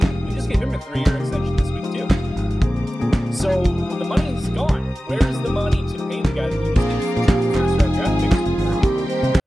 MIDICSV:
0, 0, Header, 1, 7, 480
1, 0, Start_track
1, 0, Tempo, 518135
1, 503, Time_signature, 4, 2, 24, 8
1, 8707, End_track
2, 0, Start_track
2, 0, Title_t, "String section"
2, 0, Program_c, 0, 48
2, 0, Note_on_c, 0, 56, 67
2, 0, Note_on_c, 0, 77, 56
2, 0, Note_on_c, 0, 79, 58
2, 0, Note_on_c, 0, 87, 73
2, 467, Note_off_c, 0, 56, 0
2, 485, Note_off_c, 0, 77, 0
2, 486, Note_off_c, 0, 87, 0
2, 496, Note_on_c, 0, 75, 59
2, 498, Note_on_c, 0, 70, 60
2, 498, Note_on_c, 0, 84, 69
2, 1210, Note_on_c, 0, 87, 74
2, 1214, Note_on_c, 0, 77, 69
2, 1215, Note_off_c, 0, 75, 0
2, 1216, Note_off_c, 0, 70, 0
2, 1216, Note_off_c, 0, 84, 0
2, 1218, Note_on_c, 0, 56, 70
2, 2394, Note_off_c, 0, 79, 0
2, 2409, Note_off_c, 0, 87, 0
2, 2411, Note_off_c, 0, 77, 0
2, 2425, Note_on_c, 0, 72, 66
2, 2428, Note_on_c, 0, 82, 53
2, 2428, Note_on_c, 0, 86, 77
2, 3142, Note_off_c, 0, 72, 0
2, 3143, Note_off_c, 0, 82, 0
2, 3143, Note_off_c, 0, 86, 0
2, 3154, Note_on_c, 0, 87, 80
2, 3158, Note_on_c, 0, 77, 68
2, 3163, Note_on_c, 0, 79, 64
2, 4318, Note_off_c, 0, 56, 0
2, 4342, Note_off_c, 0, 87, 0
2, 4344, Note_off_c, 0, 77, 0
2, 4347, Note_off_c, 0, 79, 0
2, 4352, Note_on_c, 0, 82, 61
2, 4354, Note_on_c, 0, 87, 82
2, 4357, Note_on_c, 0, 72, 57
2, 4360, Note_on_c, 0, 67, 68
2, 5065, Note_off_c, 0, 82, 0
2, 5068, Note_off_c, 0, 72, 0
2, 5070, Note_off_c, 0, 67, 0
2, 5074, Note_on_c, 0, 79, 62
2, 5077, Note_on_c, 0, 65, 67
2, 5078, Note_on_c, 0, 56, 60
2, 5779, Note_off_c, 0, 87, 0
2, 5780, Note_on_c, 0, 82, 62
2, 5782, Note_on_c, 0, 72, 63
2, 5783, Note_on_c, 0, 86, 76
2, 5786, Note_off_c, 0, 79, 0
2, 5787, Note_off_c, 0, 65, 0
2, 5787, Note_on_c, 0, 64, 68
2, 5788, Note_off_c, 0, 56, 0
2, 6257, Note_off_c, 0, 82, 0
2, 6257, Note_off_c, 0, 86, 0
2, 6261, Note_off_c, 0, 72, 0
2, 6264, Note_off_c, 0, 64, 0
2, 6268, Note_on_c, 0, 82, 72
2, 6268, Note_on_c, 0, 86, 88
2, 6271, Note_on_c, 0, 68, 72
2, 6271, Note_on_c, 0, 72, 66
2, 6966, Note_off_c, 0, 68, 0
2, 6971, Note_on_c, 0, 77, 73
2, 6972, Note_on_c, 0, 87, 84
2, 6977, Note_on_c, 0, 68, 77
2, 6981, Note_off_c, 0, 82, 0
2, 6981, Note_off_c, 0, 86, 0
2, 6982, Note_off_c, 0, 72, 0
2, 8164, Note_off_c, 0, 77, 0
2, 8165, Note_off_c, 0, 87, 0
2, 8167, Note_off_c, 0, 68, 0
2, 8180, Note_on_c, 0, 75, 66
2, 8182, Note_on_c, 0, 70, 76
2, 8184, Note_on_c, 0, 84, 86
2, 8707, Note_off_c, 0, 70, 0
2, 8707, Note_off_c, 0, 75, 0
2, 8707, Note_off_c, 0, 84, 0
2, 8707, End_track
3, 0, Start_track
3, 0, Title_t, "String section"
3, 0, Program_c, 1, 48
3, 6271, Note_on_c, 1, 65, 79
3, 6272, Note_on_c, 1, 77, 93
3, 6975, Note_off_c, 1, 65, 0
3, 6976, Note_off_c, 1, 77, 0
3, 6986, Note_on_c, 1, 80, 90
3, 6991, Note_on_c, 1, 68, 80
3, 8160, Note_off_c, 1, 80, 0
3, 8163, Note_off_c, 1, 68, 0
3, 8176, Note_on_c, 1, 79, 93
3, 8179, Note_on_c, 1, 67, 91
3, 8707, Note_off_c, 1, 67, 0
3, 8707, Note_off_c, 1, 79, 0
3, 8707, End_track
4, 0, Start_track
4, 0, Title_t, "Alto flute"
4, 0, Program_c, 2, 73
4, 5794, Note_on_c, 2, 70, 85
4, 6239, Note_off_c, 2, 70, 0
4, 6259, Note_on_c, 2, 68, 116
4, 6745, Note_on_c, 2, 67, 97
4, 6759, Note_off_c, 2, 68, 0
4, 7208, Note_on_c, 2, 63, 108
4, 7222, Note_off_c, 2, 67, 0
4, 7687, Note_on_c, 2, 65, 102
4, 7701, Note_off_c, 2, 63, 0
4, 8161, Note_off_c, 2, 65, 0
4, 8167, Note_on_c, 2, 67, 120
4, 8398, Note_off_c, 2, 67, 0
4, 8413, Note_on_c, 2, 72, 107
4, 8707, Note_off_c, 2, 72, 0
4, 8707, End_track
5, 0, Start_track
5, 0, Title_t, "Tine electric piano"
5, 0, Program_c, 3, 4
5, 0, Control_c, 3, 64, 127
5, 0, Note_on_c, 3, 53, 73
5, 0, Note_on_c, 3, 56, 66
5, 0, Note_on_c, 3, 63, 66
5, 0, Note_on_c, 3, 67, 69
5, 0, Note_on_c, 3, 68, 81
5, 496, Note_off_c, 3, 53, 0
5, 499, Note_off_c, 3, 56, 0
5, 502, Note_off_c, 3, 63, 0
5, 516, Control_c, 3, 64, 0
5, 517, Note_off_c, 3, 67, 0
5, 534, Note_off_c, 3, 68, 0
5, 676, Control_c, 3, 64, 127
5, 1098, Note_on_c, 3, 51, 86
5, 1106, Note_on_c, 3, 58, 74
5, 1109, Note_on_c, 3, 60, 73
5, 1114, Note_on_c, 3, 67, 90
5, 1218, Note_off_c, 3, 51, 0
5, 1220, Note_on_c, 3, 53, 81
5, 1222, Note_off_c, 3, 58, 0
5, 1223, Note_off_c, 3, 60, 0
5, 1224, Note_off_c, 3, 67, 0
5, 1226, Note_on_c, 3, 56, 69
5, 1230, Note_on_c, 3, 63, 67
5, 1235, Note_on_c, 3, 67, 88
5, 1237, Control_c, 3, 64, 0
5, 1425, Control_c, 3, 64, 127
5, 1614, Note_off_c, 3, 53, 0
5, 1617, Note_off_c, 3, 56, 0
5, 1619, Note_off_c, 3, 63, 0
5, 1621, Note_off_c, 3, 67, 0
5, 1694, Note_on_c, 3, 53, 76
5, 1697, Note_on_c, 3, 56, 67
5, 1702, Note_on_c, 3, 63, 60
5, 1707, Note_on_c, 3, 65, 80
5, 2264, Note_off_c, 3, 53, 0
5, 2265, Note_off_c, 3, 56, 0
5, 2268, Note_off_c, 3, 63, 0
5, 2271, Note_off_c, 3, 65, 0
5, 2414, Note_on_c, 3, 50, 74
5, 2418, Note_on_c, 3, 58, 80
5, 2418, Note_on_c, 3, 60, 74
5, 2425, Note_on_c, 3, 68, 85
5, 2443, Control_c, 3, 64, 0
5, 2580, Control_c, 3, 64, 127
5, 2703, Note_off_c, 3, 50, 0
5, 2705, Note_off_c, 3, 58, 0
5, 2705, Note_off_c, 3, 60, 0
5, 2709, Note_off_c, 3, 68, 0
5, 2776, Note_on_c, 3, 50, 74
5, 2782, Note_on_c, 3, 58, 60
5, 2788, Note_on_c, 3, 60, 64
5, 2792, Note_on_c, 3, 68, 78
5, 3139, Note_on_c, 3, 53, 76
5, 3140, Note_off_c, 3, 50, 0
5, 3143, Note_off_c, 3, 58, 0
5, 3146, Note_off_c, 3, 60, 0
5, 3147, Note_on_c, 3, 56, 73
5, 3148, Note_off_c, 3, 68, 0
5, 3150, Note_on_c, 3, 63, 68
5, 3153, Note_on_c, 3, 67, 81
5, 3164, Control_c, 3, 64, 0
5, 3298, Control_c, 3, 64, 127
5, 3535, Note_off_c, 3, 53, 0
5, 3539, Note_off_c, 3, 56, 0
5, 3541, Note_off_c, 3, 63, 0
5, 3542, Note_off_c, 3, 67, 0
5, 3617, Note_on_c, 3, 53, 75
5, 3623, Note_on_c, 3, 56, 71
5, 3627, Note_on_c, 3, 63, 70
5, 3632, Note_on_c, 3, 67, 85
5, 4345, Note_off_c, 3, 53, 0
5, 4348, Note_off_c, 3, 56, 0
5, 4350, Note_off_c, 3, 63, 0
5, 4353, Note_off_c, 3, 67, 0
5, 4364, Control_c, 3, 64, 0
5, 4500, Control_c, 3, 64, 127
5, 4942, Note_on_c, 3, 51, 93
5, 4951, Note_on_c, 3, 58, 71
5, 4952, Note_on_c, 3, 60, 82
5, 4957, Note_on_c, 3, 67, 94
5, 5061, Note_off_c, 3, 67, 0
5, 5062, Note_on_c, 3, 53, 76
5, 5064, Note_off_c, 3, 51, 0
5, 5064, Note_on_c, 3, 56, 68
5, 5068, Note_off_c, 3, 58, 0
5, 5069, Note_off_c, 3, 60, 0
5, 5073, Note_on_c, 3, 67, 87
5, 5074, Note_on_c, 3, 63, 73
5, 5087, Control_c, 3, 64, 0
5, 5268, Control_c, 3, 64, 127
5, 5457, Note_off_c, 3, 53, 0
5, 5458, Note_off_c, 3, 56, 0
5, 5462, Note_off_c, 3, 67, 0
5, 5463, Note_off_c, 3, 63, 0
5, 5547, Note_on_c, 3, 53, 78
5, 5551, Note_on_c, 3, 56, 69
5, 5557, Note_on_c, 3, 63, 69
5, 5562, Note_on_c, 3, 67, 83
5, 5781, Note_on_c, 3, 52, 76
5, 5784, Note_on_c, 3, 60, 67
5, 5789, Note_off_c, 3, 53, 0
5, 5789, Note_on_c, 3, 62, 72
5, 5791, Note_off_c, 3, 56, 0
5, 5793, Note_on_c, 3, 70, 78
5, 5795, Note_off_c, 3, 63, 0
5, 5797, Note_off_c, 3, 67, 0
5, 5804, Control_c, 3, 64, 0
5, 5973, Control_c, 3, 64, 127
5, 6176, Note_off_c, 3, 52, 0
5, 6178, Note_off_c, 3, 60, 0
5, 6180, Note_off_c, 3, 62, 0
5, 6182, Note_off_c, 3, 70, 0
5, 6262, Note_on_c, 3, 53, 81
5, 6267, Note_on_c, 3, 58, 78
5, 6269, Note_on_c, 3, 60, 72
5, 6274, Note_on_c, 3, 62, 81
5, 6276, Note_on_c, 3, 68, 101
5, 6283, Control_c, 3, 64, 0
5, 6446, Control_c, 3, 64, 127
5, 6644, Note_off_c, 3, 53, 0
5, 6646, Note_off_c, 3, 58, 0
5, 6647, Note_off_c, 3, 60, 0
5, 6650, Note_off_c, 3, 62, 0
5, 6651, Note_off_c, 3, 68, 0
5, 6741, Note_on_c, 3, 53, 74
5, 6744, Note_on_c, 3, 58, 66
5, 6751, Note_on_c, 3, 60, 69
5, 6752, Note_on_c, 3, 62, 70
5, 6754, Note_on_c, 3, 68, 89
5, 6974, Note_off_c, 3, 53, 0
5, 6981, Note_off_c, 3, 60, 0
5, 6985, Note_on_c, 3, 53, 78
5, 6986, Note_off_c, 3, 58, 0
5, 6989, Note_off_c, 3, 68, 0
5, 6990, Note_off_c, 3, 62, 0
5, 6990, Note_on_c, 3, 56, 70
5, 6992, Note_on_c, 3, 60, 74
5, 6994, Note_on_c, 3, 63, 74
5, 7000, Note_on_c, 3, 68, 89
5, 7003, Control_c, 3, 64, 0
5, 7151, Control_c, 3, 64, 127
5, 7376, Note_off_c, 3, 53, 0
5, 7379, Note_off_c, 3, 56, 0
5, 7380, Note_off_c, 3, 60, 0
5, 7381, Note_off_c, 3, 63, 0
5, 7383, Note_off_c, 3, 68, 0
5, 7462, Note_on_c, 3, 53, 76
5, 7468, Note_on_c, 3, 56, 72
5, 7468, Note_on_c, 3, 60, 68
5, 7472, Note_on_c, 3, 63, 72
5, 7474, Note_on_c, 3, 65, 80
5, 8025, Note_off_c, 3, 53, 0
5, 8028, Note_off_c, 3, 56, 0
5, 8028, Note_off_c, 3, 60, 0
5, 8030, Note_off_c, 3, 63, 0
5, 8031, Note_off_c, 3, 65, 0
5, 8170, Note_on_c, 3, 51, 81
5, 8176, Note_on_c, 3, 55, 82
5, 8176, Note_on_c, 3, 58, 76
5, 8181, Note_on_c, 3, 60, 77
5, 8187, Note_on_c, 3, 67, 88
5, 8196, Control_c, 3, 64, 0
5, 8343, Control_c, 3, 64, 127
5, 8555, Note_off_c, 3, 51, 0
5, 8558, Note_off_c, 3, 55, 0
5, 8558, Note_off_c, 3, 58, 0
5, 8560, Note_off_c, 3, 60, 0
5, 8563, Note_off_c, 3, 67, 0
5, 8651, Note_on_c, 3, 51, 75
5, 8656, Note_on_c, 3, 55, 68
5, 8659, Note_on_c, 3, 58, 72
5, 8664, Note_on_c, 3, 60, 77
5, 8668, Note_on_c, 3, 67, 80
5, 8707, Note_off_c, 3, 51, 0
5, 8707, Note_off_c, 3, 55, 0
5, 8707, Note_off_c, 3, 58, 0
5, 8707, Note_off_c, 3, 60, 0
5, 8707, Note_off_c, 3, 67, 0
5, 8707, End_track
6, 0, Start_track
6, 0, Title_t, "Fingered electric bass"
6, 0, Program_c, 4, 33
6, 23, Note_on_c, 4, 29, 82
6, 216, Note_off_c, 4, 29, 0
6, 262, Note_on_c, 4, 34, 85
6, 456, Note_off_c, 4, 34, 0
6, 506, Note_on_c, 4, 36, 95
6, 698, Note_off_c, 4, 36, 0
6, 878, Note_on_c, 4, 48, 86
6, 967, Note_off_c, 4, 48, 0
6, 985, Note_on_c, 4, 48, 79
6, 1178, Note_off_c, 4, 48, 0
6, 1228, Note_on_c, 4, 29, 91
6, 1614, Note_off_c, 4, 29, 0
6, 1948, Note_on_c, 4, 29, 89
6, 2142, Note_off_c, 4, 29, 0
6, 2186, Note_on_c, 4, 32, 82
6, 2381, Note_off_c, 4, 32, 0
6, 2425, Note_on_c, 4, 34, 98
6, 2620, Note_off_c, 4, 34, 0
6, 2798, Note_on_c, 4, 46, 81
6, 2889, Note_off_c, 4, 46, 0
6, 2901, Note_on_c, 4, 46, 83
6, 3098, Note_off_c, 4, 46, 0
6, 3146, Note_on_c, 4, 29, 98
6, 3535, Note_off_c, 4, 29, 0
6, 3866, Note_on_c, 4, 29, 91
6, 4062, Note_off_c, 4, 29, 0
6, 4109, Note_on_c, 4, 34, 80
6, 4303, Note_off_c, 4, 34, 0
6, 4349, Note_on_c, 4, 36, 95
6, 4543, Note_off_c, 4, 36, 0
6, 4717, Note_on_c, 4, 48, 79
6, 4809, Note_off_c, 4, 48, 0
6, 4828, Note_on_c, 4, 48, 98
6, 5023, Note_off_c, 4, 48, 0
6, 5072, Note_on_c, 4, 29, 88
6, 5458, Note_off_c, 4, 29, 0
6, 5790, Note_on_c, 4, 36, 95
6, 5984, Note_off_c, 4, 36, 0
6, 6033, Note_on_c, 4, 32, 80
6, 6225, Note_off_c, 4, 32, 0
6, 6267, Note_on_c, 4, 34, 123
6, 6461, Note_off_c, 4, 34, 0
6, 6639, Note_on_c, 4, 46, 97
6, 6729, Note_off_c, 4, 46, 0
6, 6749, Note_on_c, 4, 46, 102
6, 6942, Note_off_c, 4, 46, 0
6, 6990, Note_on_c, 4, 29, 105
6, 7375, Note_off_c, 4, 29, 0
6, 7470, Note_on_c, 4, 32, 93
6, 7662, Note_off_c, 4, 32, 0
6, 7838, Note_on_c, 4, 29, 86
6, 7927, Note_off_c, 4, 29, 0
6, 7947, Note_on_c, 4, 32, 82
6, 8073, Note_on_c, 4, 34, 89
6, 8087, Note_off_c, 4, 32, 0
6, 8184, Note_off_c, 4, 34, 0
6, 8184, Note_on_c, 4, 36, 115
6, 8377, Note_off_c, 4, 36, 0
6, 8550, Note_on_c, 4, 48, 93
6, 8641, Note_off_c, 4, 48, 0
6, 8664, Note_on_c, 4, 48, 99
6, 8707, Note_off_c, 4, 48, 0
6, 8707, End_track
7, 0, Start_track
7, 0, Title_t, "Drums"
7, 15, Note_on_c, 9, 39, 83
7, 22, Note_on_c, 9, 36, 106
7, 34, Note_on_c, 9, 38, 100
7, 108, Note_off_c, 9, 39, 0
7, 114, Note_off_c, 9, 36, 0
7, 127, Note_off_c, 9, 38, 0
7, 280, Note_on_c, 9, 42, 53
7, 373, Note_off_c, 9, 42, 0
7, 410, Note_on_c, 9, 42, 38
7, 503, Note_off_c, 9, 42, 0
7, 504, Note_on_c, 9, 36, 86
7, 510, Note_on_c, 9, 42, 54
7, 597, Note_off_c, 9, 36, 0
7, 603, Note_off_c, 9, 42, 0
7, 648, Note_on_c, 9, 42, 31
7, 741, Note_off_c, 9, 42, 0
7, 751, Note_on_c, 9, 42, 55
7, 844, Note_off_c, 9, 42, 0
7, 882, Note_on_c, 9, 42, 40
7, 975, Note_off_c, 9, 42, 0
7, 982, Note_on_c, 9, 39, 90
7, 984, Note_on_c, 9, 36, 103
7, 991, Note_on_c, 9, 38, 95
7, 1075, Note_off_c, 9, 39, 0
7, 1076, Note_off_c, 9, 36, 0
7, 1084, Note_off_c, 9, 38, 0
7, 1111, Note_on_c, 9, 42, 31
7, 1203, Note_off_c, 9, 42, 0
7, 1226, Note_on_c, 9, 42, 54
7, 1318, Note_off_c, 9, 42, 0
7, 1362, Note_on_c, 9, 42, 38
7, 1455, Note_off_c, 9, 42, 0
7, 1463, Note_on_c, 9, 42, 67
7, 1468, Note_on_c, 9, 36, 92
7, 1556, Note_off_c, 9, 42, 0
7, 1560, Note_off_c, 9, 36, 0
7, 1704, Note_on_c, 9, 42, 54
7, 1797, Note_off_c, 9, 42, 0
7, 1833, Note_on_c, 9, 42, 48
7, 1925, Note_off_c, 9, 42, 0
7, 1944, Note_on_c, 9, 36, 97
7, 1949, Note_on_c, 9, 39, 91
7, 1954, Note_on_c, 9, 38, 104
7, 2037, Note_off_c, 9, 36, 0
7, 2042, Note_off_c, 9, 39, 0
7, 2047, Note_off_c, 9, 38, 0
7, 2079, Note_on_c, 9, 42, 31
7, 2171, Note_off_c, 9, 42, 0
7, 2196, Note_on_c, 9, 42, 52
7, 2289, Note_off_c, 9, 42, 0
7, 2322, Note_on_c, 9, 42, 42
7, 2414, Note_off_c, 9, 42, 0
7, 2424, Note_on_c, 9, 36, 97
7, 2424, Note_on_c, 9, 42, 59
7, 2516, Note_off_c, 9, 42, 0
7, 2517, Note_off_c, 9, 36, 0
7, 2559, Note_on_c, 9, 42, 28
7, 2652, Note_off_c, 9, 42, 0
7, 2659, Note_on_c, 9, 42, 55
7, 2751, Note_off_c, 9, 42, 0
7, 2791, Note_on_c, 9, 42, 37
7, 2884, Note_off_c, 9, 42, 0
7, 2897, Note_on_c, 9, 38, 94
7, 2902, Note_on_c, 9, 36, 102
7, 2908, Note_on_c, 9, 39, 98
7, 2989, Note_off_c, 9, 38, 0
7, 2994, Note_off_c, 9, 36, 0
7, 3000, Note_off_c, 9, 39, 0
7, 3021, Note_on_c, 9, 42, 34
7, 3114, Note_off_c, 9, 42, 0
7, 3125, Note_on_c, 9, 42, 56
7, 3218, Note_off_c, 9, 42, 0
7, 3261, Note_on_c, 9, 42, 45
7, 3354, Note_off_c, 9, 42, 0
7, 3375, Note_on_c, 9, 42, 73
7, 3385, Note_on_c, 9, 36, 94
7, 3467, Note_off_c, 9, 42, 0
7, 3478, Note_off_c, 9, 36, 0
7, 3502, Note_on_c, 9, 42, 34
7, 3594, Note_off_c, 9, 42, 0
7, 3614, Note_on_c, 9, 42, 58
7, 3706, Note_off_c, 9, 42, 0
7, 3743, Note_on_c, 9, 42, 52
7, 3835, Note_off_c, 9, 42, 0
7, 3863, Note_on_c, 9, 36, 105
7, 3863, Note_on_c, 9, 38, 106
7, 3870, Note_on_c, 9, 39, 82
7, 3955, Note_off_c, 9, 38, 0
7, 3956, Note_off_c, 9, 36, 0
7, 3963, Note_off_c, 9, 39, 0
7, 4107, Note_on_c, 9, 38, 35
7, 4111, Note_on_c, 9, 42, 51
7, 4200, Note_off_c, 9, 38, 0
7, 4203, Note_off_c, 9, 42, 0
7, 4238, Note_on_c, 9, 42, 40
7, 4331, Note_off_c, 9, 42, 0
7, 4342, Note_on_c, 9, 42, 64
7, 4345, Note_on_c, 9, 36, 100
7, 4435, Note_off_c, 9, 42, 0
7, 4438, Note_off_c, 9, 36, 0
7, 4591, Note_on_c, 9, 42, 58
7, 4683, Note_off_c, 9, 42, 0
7, 4719, Note_on_c, 9, 42, 38
7, 4812, Note_off_c, 9, 42, 0
7, 4823, Note_on_c, 9, 38, 100
7, 4825, Note_on_c, 9, 36, 108
7, 4835, Note_on_c, 9, 39, 95
7, 4915, Note_off_c, 9, 38, 0
7, 4918, Note_off_c, 9, 36, 0
7, 4928, Note_off_c, 9, 39, 0
7, 5056, Note_on_c, 9, 42, 58
7, 5149, Note_off_c, 9, 42, 0
7, 5192, Note_on_c, 9, 42, 39
7, 5285, Note_off_c, 9, 42, 0
7, 5295, Note_on_c, 9, 42, 68
7, 5307, Note_on_c, 9, 36, 96
7, 5387, Note_off_c, 9, 42, 0
7, 5400, Note_off_c, 9, 36, 0
7, 5541, Note_on_c, 9, 42, 58
7, 5634, Note_off_c, 9, 42, 0
7, 5668, Note_on_c, 9, 42, 51
7, 5760, Note_off_c, 9, 42, 0
7, 5786, Note_on_c, 9, 36, 102
7, 5787, Note_on_c, 9, 38, 93
7, 5792, Note_on_c, 9, 39, 89
7, 5879, Note_off_c, 9, 36, 0
7, 5880, Note_off_c, 9, 38, 0
7, 5885, Note_off_c, 9, 39, 0
7, 6030, Note_on_c, 9, 38, 35
7, 6033, Note_on_c, 9, 42, 54
7, 6123, Note_off_c, 9, 38, 0
7, 6126, Note_off_c, 9, 42, 0
7, 6161, Note_on_c, 9, 42, 39
7, 6253, Note_off_c, 9, 42, 0
7, 6258, Note_on_c, 9, 49, 86
7, 6264, Note_on_c, 9, 36, 102
7, 6351, Note_off_c, 9, 49, 0
7, 6357, Note_off_c, 9, 36, 0
7, 6396, Note_on_c, 9, 42, 40
7, 6489, Note_off_c, 9, 42, 0
7, 6501, Note_on_c, 9, 42, 69
7, 6593, Note_off_c, 9, 42, 0
7, 6637, Note_on_c, 9, 42, 48
7, 6730, Note_off_c, 9, 42, 0
7, 6746, Note_on_c, 9, 36, 113
7, 6749, Note_on_c, 9, 38, 106
7, 6754, Note_on_c, 9, 39, 108
7, 6838, Note_off_c, 9, 36, 0
7, 6841, Note_off_c, 9, 38, 0
7, 6846, Note_off_c, 9, 39, 0
7, 6873, Note_on_c, 9, 42, 52
7, 6966, Note_off_c, 9, 42, 0
7, 6978, Note_on_c, 9, 42, 64
7, 6991, Note_on_c, 9, 39, 84
7, 7071, Note_off_c, 9, 42, 0
7, 7084, Note_off_c, 9, 39, 0
7, 7113, Note_on_c, 9, 42, 52
7, 7206, Note_off_c, 9, 42, 0
7, 7218, Note_on_c, 9, 42, 77
7, 7228, Note_on_c, 9, 36, 116
7, 7311, Note_off_c, 9, 42, 0
7, 7320, Note_off_c, 9, 36, 0
7, 7352, Note_on_c, 9, 42, 55
7, 7444, Note_off_c, 9, 42, 0
7, 7458, Note_on_c, 9, 42, 64
7, 7551, Note_off_c, 9, 42, 0
7, 7589, Note_on_c, 9, 42, 62
7, 7681, Note_off_c, 9, 42, 0
7, 7704, Note_on_c, 9, 36, 114
7, 7705, Note_on_c, 9, 39, 89
7, 7709, Note_on_c, 9, 38, 118
7, 7797, Note_off_c, 9, 36, 0
7, 7798, Note_off_c, 9, 39, 0
7, 7802, Note_off_c, 9, 38, 0
7, 7833, Note_on_c, 9, 42, 50
7, 7925, Note_off_c, 9, 42, 0
7, 7953, Note_on_c, 9, 46, 61
7, 8046, Note_off_c, 9, 46, 0
7, 8083, Note_on_c, 9, 42, 49
7, 8176, Note_off_c, 9, 42, 0
7, 8183, Note_on_c, 9, 36, 114
7, 8185, Note_on_c, 9, 42, 74
7, 8275, Note_off_c, 9, 36, 0
7, 8278, Note_off_c, 9, 42, 0
7, 8320, Note_on_c, 9, 42, 44
7, 8412, Note_off_c, 9, 42, 0
7, 8427, Note_on_c, 9, 42, 58
7, 8520, Note_off_c, 9, 42, 0
7, 8558, Note_on_c, 9, 42, 46
7, 8651, Note_off_c, 9, 42, 0
7, 8661, Note_on_c, 9, 36, 127
7, 8662, Note_on_c, 9, 38, 114
7, 8664, Note_on_c, 9, 39, 115
7, 8707, Note_off_c, 9, 36, 0
7, 8707, Note_off_c, 9, 38, 0
7, 8707, Note_off_c, 9, 39, 0
7, 8707, End_track
0, 0, End_of_file